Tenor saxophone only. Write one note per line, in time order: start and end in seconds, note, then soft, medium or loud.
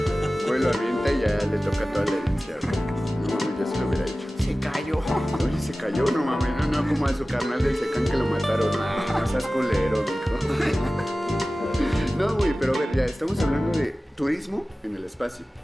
0.00 0.78 A4 loud
0.77 1.17 F4 medium
1.37 1.45 E4 medium
1.43 2.42 D4 medium
7.44 8.12 A4 medium
8.10 8.42 A#4 loud
8.43 9.38 D5 loud
9.43 10.04 C5 medium
10.09 10.44 A#4 medium
10.43 10.77 A4 medium
10.76 12.74 F4 medium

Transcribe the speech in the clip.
Güey, lo avienta y ya le toca toda la herencia, güey. No mames, yo sí lo hubiera hecho. Se cayó. Oye, se cayó, no mames, no, no, como a su carnal del secán que lo mataron. Ah, no seas culero, mijo. No, güey, pero a ver, ya estamos hablando de turismo en el espacio.